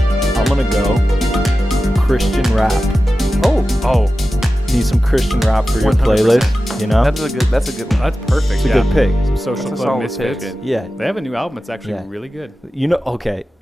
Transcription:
Already playing: G3 D4 F4 A4 A#4 D5 F5 F6
0.10 G3, closed hi-hat, cabasa
0.22 G1 G3 D4 F4 A#4, open hi-hat, cabasa
0.35 G1 G3 D4 F4 G4 A#4, closed hi-hat, cabasa
0.47 G3 F5, kick, clap, closed hi-hat, cabasa
0.60 G3 D4 F4 A#4, closed hi-hat, cabasa
0.72 G1 A4, open hi-hat, cabasa
0.84 G1 G3 D4 F4 A#4, closed hi-hat, cabasa
0.96 G3 A4, kick, closed hi-hat, cabasa
1.09 G1 A#4, closed hi-hat, cowbell, cabasa
1.21 G1 G3 D4 F4 A#4 F5, open hi-hat, high conga, cabasa
1.34 G1 G3 D4 F4 A4, closed hi-hat, cabasa, high woodblock
1.46 G4, kick, clap, closed hi-hat, high conga, cabasa
1.59 G3, closed hi-hat, cowbell, cabasa
1.71 G1 G3 D4 F4 A4, open hi-hat, high conga, cabasa, high woodblock
1.84 G1 G3, closed hi-hat, cabasa
1.96 F4 G4, kick, closed hi-hat, cabasa
2.08 G3, closed hi-hat, cabasa
2.20 G1 G3, open hi-hat, cowbell, cabasa
2.33 G1 F4, closed hi-hat, cabasa
2.45 G3, kick, clap, closed hi-hat, cabasa
2.58 G3, closed hi-hat, cabasa, high woodblock
2.70 G1 G4, open hi-hat, cowbell, cabasa
2.83 G1 G3, closed hi-hat, cabasa
2.95 G3, kick, closed hi-hat, cabasa
3.07 G1 A4, closed hi-hat, cowbell, cabasa
3.19 G1 G3, open hi-hat, high conga, cabasa
3.32 G1 G3, closed hi-hat, cabasa
3.44 F4, kick, clap, closed hi-hat, high conga, cabasa
3.57 G3, closed hi-hat, cabasa
3.69 G1 G3, open hi-hat, high conga, cabasa
3.82 G1 G3, closed hi-hat, cabasa
3.94 G3 A3, kick, closed hi-hat, cabasa
4.07 closed hi-hat, cabasa
4.18 G1, open hi-hat, cabasa
4.31 G1, closed hi-hat, cabasa
4.43 kick, clap, closed hi-hat, cabasa
4.56 closed hi-hat, cabasa
4.68 G1, open hi-hat, cabasa
4.81 G1, closed hi-hat, cabasa
4.93 kick, closed hi-hat, cabasa
5.06 G1, closed hi-hat, cabasa
5.18 G1, open hi-hat, cabasa
5.31 G1, closed hi-hat, cabasa, high woodblock
5.42 kick, clap, closed hi-hat, cabasa
5.55 closed hi-hat, cabasa
5.67 G1, open hi-hat, cabasa, high woodblock
5.80 G1, closed hi-hat, cabasa
5.92 kick, closed hi-hat, cabasa
6.05 closed hi-hat, cabasa, high woodblock
6.17 open hi-hat, cabasa
6.30 closed hi-hat, cabasa
6.42 kick, clap, closed hi-hat, cabasa
6.55 closed hi-hat, cabasa, high woodblock
6.67 open hi-hat, cabasa
6.80 closed hi-hat, cabasa
6.91 kick, closed hi-hat, cabasa
7.04 closed hi-hat, cabasa
7.16 open hi-hat, cabasa
7.29 closed hi-hat, cabasa
7.41 kick, clap, closed hi-hat, cabasa
7.54 closed hi-hat, cabasa
7.66 open hi-hat, cabasa
7.79 closed hi-hat, cabasa
7.91 G1 G3 D4 F4 A4 A#4, kick, snare
8.28 G1, kick, crash

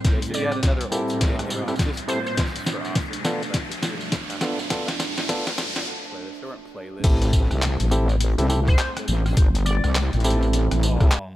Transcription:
Already playing: A2 G3 C4, riser
0.05 kick, snare, closed hi-hat, tambourine
0.22 closed hi-hat, tambourine
0.34 D5, tambourine
0.52 cross-stick, tambourine
0.63 kick, snare, closed hi-hat, tambourine
0.81 closed hi-hat, tambourine
0.92 C4 E4 G4 A4, tambourine
1.10 closed hi-hat, tambourine
1.21 kick, snare, closed hi-hat, tambourine
1.39 cross-stick, closed hi-hat, tambourine
1.50 tambourine
1.68 C4 E4 G4 A4, cross-stick, tambourine
1.76 kick, snare, closed hi-hat, tambourine
1.79 tambourine
1.97 closed hi-hat, tambourine
2.08 C4 E4 G4 A4 C5, tambourine
2.26 C5, tambourine
2.37 B2 F3 A3 D4, kick, snare, closed hi-hat, tambourine
2.56 closed hi-hat, tambourine
2.67 snare, tambourine
2.85 tambourine
2.95 kick, snare, closed hi-hat, tambourine
3.13 closed hi-hat, tambourine
3.25 B3 D4 F4 A4, snare, tambourine
3.43 closed hi-hat, tambourine
3.54 kick, snare, closed hi-hat, tambourine
3.72 closed hi-hat, tambourine
3.83 snare, tambourine
4.01 tambourine
4.12 kick, snare, closed hi-hat, tambourine
4.30 closed hi-hat, tambourine
4.41 B3 D4 F4 A4, snare, tambourine
4.59 tambourine
4.70 B3 D4 F4 A4, kick, snare, closed hi-hat, tambourine
4.88 snare, closed hi-hat, tambourine
5.00 snare, tambourine
5.18 snare, closed hi-hat, tambourine
5.29 B3 D4 F4 A4, kick, snare, closed hi-hat, tambourine
5.47 snare, closed hi-hat, tambourine
5.58 snare, tambourine
5.76 snare, closed hi-hat, tambourine
7.04 A1 G3 A3 C4 E4 G4 A4, kick, closed hi-hat, crash, tambourine
7.22 closed hi-hat, tambourine
7.33 kick, tambourine
7.51 C2, cross-stick, tambourine
7.62 clap, closed hi-hat, tambourine
7.80 A1, closed hi-hat, tambourine
7.91 C4 E4 G4 A4, tambourine
8.09 tambourine
8.21 closed hi-hat, tambourine
8.38 C2 C4 E4 G4 A4, closed hi-hat, tambourine
8.49 C4 E4 G4 A4, tambourine
8.67 C5, kick, tambourine
8.79 clap, closed hi-hat, tambourine
8.97 cross-stick, closed hi-hat, tambourine
9.08 A1, tambourine
9.26 cross-stick, tambourine
9.37 G1, kick, closed hi-hat, tambourine
9.55 closed hi-hat, tambourine
9.65 D5, tambourine
9.84 C2, cross-stick, tambourine
9.95 clap, closed hi-hat, tambourine
10.13 A1, closed hi-hat, tambourine
10.20 closed hi-hat
10.24 C4 E4 G4 A4, tambourine
10.30 closed hi-hat
10.42 tambourine
10.53 closed hi-hat, tambourine
10.71 A1, cross-stick, closed hi-hat, tambourine
10.83 tambourine
11.00 C2 C4 E4 G4 A4, kick, cross-stick, tambourine
11.11 clap, closed hi-hat, tambourine

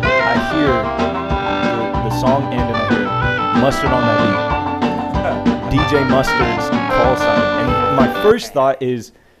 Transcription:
0.03 C2 C3 G3 C4 E4 G4 C5 E5 G5 C6, kick, snare
0.19 C4 E4 G4 A#4 E5 G5 C6, snare
0.34 G2 C3 G3 C4 E4 G4 E5 G5 C6, snare, hi-hat pedal
0.50 E2 C4 D4 E4 G4 E5 G5 D6, snare
0.60 snare
0.64 C2 G3 C4 E4 G4 E5 G5, kick, snare
0.68 C6
0.81 A#3 C4 E4 G4 E5 G5 C6, snare
0.97 E2 C3 G3 C4 E4 G4 E5 G5 C6, snare, hi-hat pedal
1.12 G3 C4 E4 G4 E5 G5 C6, snare
1.29 G1 G2 D3 G3 B3 D4 G4 D5 G5 B5, kick, snare
1.45 D2 G3 B3 D4 G4 D5 G5 A5, snare
1.62 D2 G2 D3 G3 B3 D4 G4 D5 G5 B5, snare, hi-hat pedal
1.77 G3 B3 D4 G4 D5 G5 B5, snare
1.93 B1 G3 B3 D4 G4 D5 G5 B5, kick, snare
2.10 G3 B3 D4 G4 D5 G5 A5, snare
2.25 E1 G2 D3 G3 B3 D4 G4 D5 G5 B5, snare, hi-hat pedal
2.42 G3 B3 D4 G4 D5 G5 B5, snare
2.50 snare
2.57 G1 G2 D3 G3 B3 D4 G4 D5 G5 B5, kick, snare
2.73 G3 B3 D4 G4 D5 G5 D6, snare
2.89 D2 G2 D3 G3 B3 B4 D5 G5 B5, snare, hi-hat pedal
2.93 D4 G4
3.05 B1 G3 B3 D4 G4 A4 D5 G5 B5, snare
3.21 G1 G3 B3 D4 G4 B4 D5 G5 B5, kick, snare
3.38 G3 B3 D4 G4 A4 D5 G5 B5, snare
3.53 C#2 G2 D3 G3 B3 D4 G4 D5 G5 B5, snare, hi-hat pedal
3.69 G3 B3 D4 E4 G4 D5 G5 D6, snare
3.85 D2 D3 F#3 C4 D4 A4 D5 F#5 A5, kick, snare
4.01 A2 C4 D4 A4 D5 F#5 A5, snare
4.18 A2 D3 F#3 C4 D4 A4 D5 F#5 C6, snare, hi-hat pedal
4.33 C4 D4 A4 D5 F#5 B5, snare
4.50 F#2 F#3 C4 D4 A4 D5 F#5 A5, kick, snare
4.65 C4 D4 A4 D5 F#5 A5, snare
4.82 F#1 D3 F#3 C4 D4 A4 D5 F#5 A5, snare, hi-hat pedal
4.98 C4 D4 A4 D5 F#5 A5, snare
5.13 G1 G2 D3 G3 B3 D4 G4 D5 G5 B5, kick, snare
5.30 G3 B3 D4 G4 D5 G5 B5, snare
5.46 D2 G2 D3 G3 B3 D4 G4 D5 G5 B5, snare, hi-hat pedal
5.61 B1 G3 B3 D4 G4 D5 G5 B5, snare
5.77 G1 G3 B3 D4 G4 D5 G5 A5, kick, snare
5.93 G3 B3 D4 G4 A#4 D5 G5 B5, snare
6.09 E2 G2 D3 G3 B3 D4 G4 D5 G5 B5, snare, hi-hat pedal
6.24 G3 B3 D4 G4 A#4 D5 G5 B5, snare
6.33 snare
6.41 D2 D3 F#3 C4 D4 F4 A4 D5 F#5 A5, kick, snare
6.56 A2 C4 D4 A4 D5 F#5 A5, snare
6.71 A2 D3 F#3 C4 C#4 D4 A4 D5 F#5 B5, snare, hi-hat pedal
6.88 C4 D4 A4 D5 F#5 A5, snare
7.03 F#2 F#3 C4 D4 A4 D5 F#5 B5, kick, snare
7.20 C4 D4 A4 D5 F#5 A5, snare
7.35 F#1 D3 F#3 C4 D4 A4 D5 F#5 C6, snare, hi-hat pedal
7.51 C4 D4 A4 D5 F#5 B5, snare
7.60 snare
7.66 G1 G2 D3 G3 B3 D4 G4 A4 B4 D5 G5, kick, snare
7.82 G3 B3 D4 G4 B4 D5 G5, snare
7.98 G3 B3 D4 G4 B4 D5, kick, snare, hi-hat pedal
8.14 G3 B3 D4 G4 B4 D5 G5, snare
8.23 snare

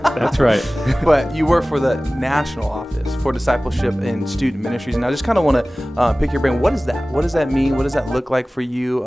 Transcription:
Already playing: D2
0.04 D4 F4 A4 D5, closed hi-hat, shaker
0.08 F5
0.21 closed hi-hat, shaker
0.33 A1, kick, cross-stick, closed hi-hat, shaker
0.38 A4 D5
0.45 D4 D5
0.49 F4 C5 D5
0.59 D5, shaker
0.63 A1 D5, closed hi-hat
0.76 D4 F4 A4 D5, cross-stick, closed hi-hat, shaker
0.80 D5
0.89 D5, kick, closed hi-hat, shaker
0.94 F5
1.03 F5, cross-stick, shaker
1.08 F5
1.16 D4 F4 A4 F5, closed hi-hat, shaker
1.24 F5
1.32 F5, closed hi-hat
1.40 F5
1.47 D#2 D#5 G5, kick, closed hi-hat, shaker
1.57 G5
1.62 G5, cross-stick, shaker
1.72 G5, shaker
1.76 D#4 G4 A#4, closed hi-hat
1.81 G5
1.89 D#4 G4 A#4 G5, closed hi-hat, shaker
1.95 G5
2.02 G5, kick, cross-stick, closed hi-hat, shaker
2.11 G5
2.18 G5, shaker
2.33 D#4 G4 A#4 G5, closed hi-hat, shaker
2.37 A#5
2.48 closed hi-hat, shaker
2.62 A#1, kick, cross-stick, closed hi-hat, shaker
2.75 D#4 G4 A#4
2.91 A#1, closed hi-hat, shaker
3.05 D#4 G4 A#4, cross-stick, closed hi-hat, shaker
3.19 kick, closed hi-hat, shaker
3.34 cross-stick, shaker
3.47 D#4 G4 A#4 F5 A5, closed hi-hat, shaker
3.62 closed hi-hat
3.76 G2 D5 G5, kick, closed hi-hat, shaker
3.91 cross-stick, shaker
4.04 D4 G4 A#4, closed hi-hat, shaker
4.20 D4 G4 A#4, closed hi-hat, shaker
4.33 kick, cross-stick, closed hi-hat, shaker
4.50 shaker
4.63 D4 G4 A#4 D#5 G5, closed hi-hat, shaker
4.77 closed hi-hat, shaker
4.91 D2 A#4 D5, kick, cross-stick, closed hi-hat, shaker
5.06 D4 G4 A#4, shaker
5.21 D2, closed hi-hat, shaker
5.35 D4 G4 C5, cross-stick, closed hi-hat
5.49 F2 A#4 D5, kick, closed hi-hat, shaker
5.64 cross-stick, shaker
5.77 D2 D4 G4 A#4, closed hi-hat, shaker
5.94 closed hi-hat
6.07 D2 D5 F5, kick, closed hi-hat, shaker
6.22 cross-stick, shaker
6.28 F5 A5
6.35 D4 F4 A4, closed hi-hat, shaker
6.48 D4 F4 A4 D#5 G5, closed hi-hat, shaker
6.64 D5 F5, kick, cross-stick, closed hi-hat, shaker
6.80 shaker
6.92 D4 F4 A4 F5 A5, closed hi-hat, shaker
7.08 closed hi-hat
7.14 D5 F5
7.22 A1, kick, cross-stick, closed hi-hat, shaker
7.33 D4 F4 A4 D#5 G5
7.50 A1 F5, closed hi-hat, shaker
7.54 A5
7.65 D4 F4 A4, cross-stick, closed hi-hat, shaker
7.72 D5 F5
7.78 kick, closed hi-hat, shaker
7.92 F5 A5, cross-stick, shaker
8.06 D4 F4 A4, closed hi-hat, shaker
8.10 D#5 G5

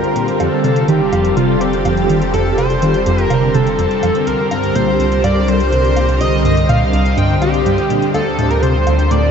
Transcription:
Already playing: C2 D3 G3 C4 F4 A#4
0.04 closed hi-hat
0.16 A#2, closed hi-hat
0.28 closed hi-hat
0.40 F1 F2 A4, closed hi-hat, low woodblock
0.64 C3 A4, closed hi-hat
0.69 A4
0.76 closed hi-hat
0.88 D#3 G4, closed hi-hat
1.13 F2, closed hi-hat, low woodblock
1.25 closed hi-hat
1.37 C3 F4, closed hi-hat
1.61 C4 G4, closed hi-hat
1.73 closed hi-hat
1.85 F2, closed hi-hat, low woodblock
1.97 closed hi-hat
2.09 D#3, closed hi-hat
2.22 closed hi-hat
2.33 F2 A4, closed hi-hat
2.58 C3 C5, closed hi-hat, low woodblock
2.70 closed hi-hat
2.82 D#3, closed hi-hat
2.94 closed hi-hat
3.06 F2, closed hi-hat
3.18 closed hi-hat
3.24 A#4
3.30 C3, closed hi-hat, low woodblock
3.54 C3 A4, closed hi-hat
3.67 closed hi-hat
3.79 F2, closed hi-hat
3.91 closed hi-hat
4.03 F2, closed hi-hat, low woodblock
4.15 closed hi-hat
4.27 C2 D3 A#4, closed hi-hat
4.51 G2 A#4, closed hi-hat, low woodblock
4.63 closed hi-hat
4.75 A#2 C5, closed hi-hat
5.00 C2, closed hi-hat
5.12 closed hi-hat
5.24 G2 D5, closed hi-hat, low woodblock
5.48 G3 C5, closed hi-hat
5.60 closed hi-hat
5.72 C2, closed hi-hat
5.84 closed hi-hat
5.96 A#2, closed hi-hat, low woodblock
6.09 closed hi-hat
6.21 C2 D#5, closed hi-hat
6.45 G2 D#5, closed hi-hat
6.57 closed hi-hat
6.69 A#2 F5, closed hi-hat, low woodblock
6.93 C2, closed hi-hat
7.06 closed hi-hat
7.17 G2 G5, closed hi-hat
7.42 G3 G4, closed hi-hat, low woodblock
7.54 closed hi-hat
7.66 G2, closed hi-hat
7.78 closed hi-hat
7.90 A#2, closed hi-hat
8.02 closed hi-hat
8.14 D2 A4, closed hi-hat, low woodblock
8.38 A2 A4, closed hi-hat
8.51 A#4, closed hi-hat
8.62 C3 C5, closed hi-hat
8.87 D2, closed hi-hat, low woodblock
8.99 A4, closed hi-hat
9.11 A2 D5, closed hi-hat

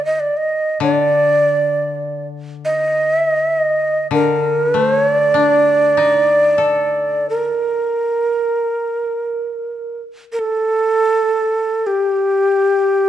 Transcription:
Already playing: D3
0.05 D#5
0.20 D5
0.37 D#5
0.80 D3 D5
2.65 D#5
3.16 E5
3.29 D#5
3.44 E5
3.58 D#5
4.11 D3 A#4
4.60 B4
4.74 A3
4.78 C5
4.96 C#5
5.14 D5
5.34 D4
5.97 D#4
6.58 A4
7.30 A#4
10.33 A#4
10.39 A4
11.87 G4

